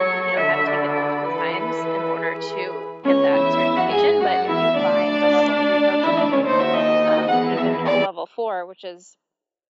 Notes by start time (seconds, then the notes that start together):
Already playing: F#3 A4 C#5 C#6
0.37 D3 F#4 E5 B5
0.67 D5
1.26 E3 A4 B4
2.16 G#4
3.04 C#2 C#4 C#5
3.32 E2 E4 E5
3.76 F#2 F#4 F#5
3.90 G#2 G#4 G#5
4.20 F#2 F#4 F#5
4.48 E2 E4 E5
4.76 D2 D4 D5
6.03 E2 E4 E5
6.17 D2 D4 D5
6.31 C#2 C#4 C#5
6.44 D#2 D#4 A4 C5
6.60 F#4 C5 E5
6.73 D#4 A4 D#5
6.87 F#4 C5
7.01 D#4 A4
7.16 F#4 C5
7.28 E2 B3 G#4 F#5
7.43 E4 B4
7.57 B3 G#4 E5
7.72 E4 B4
7.85 B3 G#4 D5
7.99 E4 B4